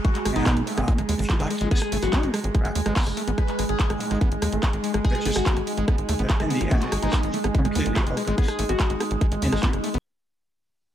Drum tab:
HH |xxoxxxoxxxoxxxox|xxoxxxoxxxoxxxox|xxoxxxoxxxoxxxox|xxoxxxoxxxoxxxox|
CP |-x--x-------x---|----x-------x---|-x--x-------x---|----x-------x---|
SD |--r-r--r-r--r-r-|-r-r--r-r--r-r--|r-r--r-r--r-r--r|r--r-r--r-r--r-r|
BD |o---o---o---o---|o---o---o---o---|o---o---o---o---|o---o---o---o---|

HH |xxoxxxoxxxoxxxox|xxoxxxoxxxoxxxox|
CP |-x--x-------x---|----x-------x---|
SD |--r-r--r-r--r-r-|-r-r--r-r--r-r--|
BD |o---o---o---o---|o---o---o---o---|